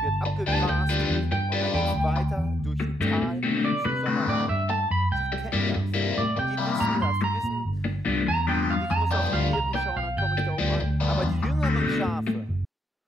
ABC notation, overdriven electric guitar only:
X:1
M:4/4
L:1/16
Q:"Swing" 1/4=95
K:Gmix
V:1 name="Overdriven electric guitar"
z2 [G,DFB] z2 [G,DFB] z3 [G,DFB] [G,DFB] z4 z | z2 [D,A,C^F] z2 [D,A,CF] z3 [D,A,CF] [D,A,CF] z4 z | z2 [C,G,_B,E] z2 [C,G,B,E] z3 [C,G,B,E] [C,G,B,E] z4 z | z2 [G,,F,B,D] z2 [G,,F,B,D] z3 [G,,F,B,D] [G,,F,B,D] z4 z |
z2 [G,,F,B,D] z2 [G,,F,B,D] z3 [D,A,C^F] [D,A,CF] z4 z |]